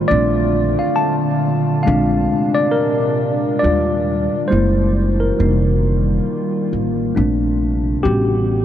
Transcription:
Already playing: tine electric piano G3 A3 D#4 C5, ambient pad F4
0.08 upright bass A#1, ambient pad A#2 D3 A3, tine electric piano A3 C4 D4 D5
0.79 tine electric piano F5
0.96 tine electric piano A5
1.83 tine electric piano G#3 C4 D4 F5
1.87 upright bass A#1, ambient pad C3 G#3 D4
2.54 tine electric piano D5
2.71 tine electric piano A#4
3.59 ambient pad D#3 G3 D4, tine electric piano G3 D4 D5
3.63 upright bass D#2, tine electric piano F4
4.48 ambient pad E3 G#3 F#4, tine electric piano G#3 A#3 E4 C5
4.52 upright bass F#1
5.20 tine electric piano A#4
5.39 upright bass F1, ambient pad D#3 G3 A#3 F4, tine electric piano G3 A#3 D#4
6.73 upright bass A1
7.15 upright bass A#1, ambient pad A#2 C3 A3 D4, tine electric piano A3 C4 D4
8.03 upright bass A1, ambient pad C#3 G3 B3 F#5, tine electric piano G3 B3 C#4 F#4 G4

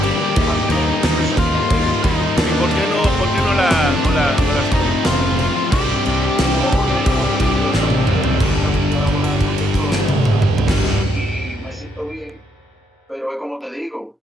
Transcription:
Already playing: picked electric bass G1, overdriven electric guitar G2
0.02 overdriven electric guitar D3 G3 A#3 D4, lead electric guitar G4 G5, crash
0.20 overdriven electric guitar G3 A#3 D4
0.36 picked electric bass D#2, overdriven electric guitar D#3 G3 A#3 D#4, kick, crash
0.69 picked electric bass D#2, overdriven electric guitar D#3 G3 A#3 D#4, lead electric guitar D#4 D#5, crash
1.03 picked electric bass D#2, overdriven electric guitar D#3 G3 A#3 D#4, snare, crash
1.19 overdriven electric guitar G3 A#3 D#4
1.35 picked electric bass D#2, lead electric guitar F4 F5, muted distorted electric guitar stroke, muted overdriven electric guitar stroke, kick, crash
1.54 overdriven electric guitar G3 A#3 D#4
1.70 picked electric bass D#2, kick, crash
1.88 overdriven electric guitar G3 A#3 D#4
2.04 picked electric bass D#2, overdriven electric guitar D#3 G3 A#3 D#4, lead electric guitar D#4 D#5, kick, crash
2.37 picked electric bass D#2, overdriven electric guitar D#3 G3 A#3 D#4, lead electric guitar D4 D5, snare, crash
2.53 distorted electric guitar G3 A#3 D#4
2.70 overdriven electric guitar D#3 G3 A#3 D#4, crash
2.88 overdriven electric guitar G3 A#3 D#4
2.99 lead electric guitar A#4
3.04 picked electric bass F1, overdriven electric guitar F2 C3 F3 A3 C4, lead electric guitar C4 C5, kick, crash
3.37 picked electric bass F1, overdriven electric guitar C3 F3 A3 C4, crash
3.70 picked electric bass F1, overdriven electric guitar F2 C3 F3 A3 C4, lead electric guitar D4 D5, snare, crash
3.87 overdriven electric guitar F3 A3 C4
4.03 picked electric bass F1, muted distorted electric guitar stroke, muted overdriven electric guitar stroke, kick, crash
4.20 overdriven electric guitar F3 A3 C4
4.38 picked electric bass F1, lead electric guitar D4 D5, kick, crash
4.54 overdriven electric guitar F3 A3 C4
4.71 picked electric bass F1, overdriven electric guitar C3 F3 A3 C4, lead electric guitar D#4 D#5, kick, crash
5.03 picked electric bass F1, overdriven electric guitar F2 C3 F3 A3 C4, lead electric guitar F4 F5, snare, crash
5.20 distorted electric guitar F3 A3 C4
5.37 overdriven electric guitar C3 F3 A3 C4, crash
5.54 overdriven electric guitar F3 A3 C4
5.71 picked electric bass C2, overdriven electric guitar C3 G3 C4 D4, lead electric guitar G4 G5, kick, crash
6.05 picked electric bass C2, overdriven electric guitar C3 G3 C4 D4, crash
6.38 picked electric bass C2, overdriven electric guitar C3 G3 C4 D4, snare, crash
6.56 overdriven electric guitar G3 C4 D4
6.70 picked electric bass C2, muted distorted electric guitar stroke, muted overdriven electric guitar stroke, kick, crash
6.90 overdriven electric guitar G3 C4 D4
7.06 picked electric bass C2, kick, crash
7.22 overdriven electric guitar G3 C4 D4
7.39 picked electric bass C2, overdriven electric guitar C3 G3 C4 D4, kick, crash
7.73 picked electric bass A1, overdriven electric guitar C3 G3 C4 D4, snare
7.88 distorted electric guitar G3 C4 D4, high tom
8.06 overdriven electric guitar C3 G3 C4 D4, mid tom
8.21 overdriven electric guitar G3 C4 D4, floor tom
8.38 picked electric bass G1, overdriven electric guitar G2 D3, kick, crash
8.42 overdriven electric guitar G3
8.74 kick, crash
8.92 crash
9.07 kick, crash
9.24 crash
9.41 kick, crash
9.58 crash
9.74 kick, crash
9.92 snare
10.09 high tom
10.25 mid tom
10.42 mid tom
10.58 floor tom
10.67 picked electric bass G1, overdriven electric guitar G2 D3 G3, kick, snare, crash

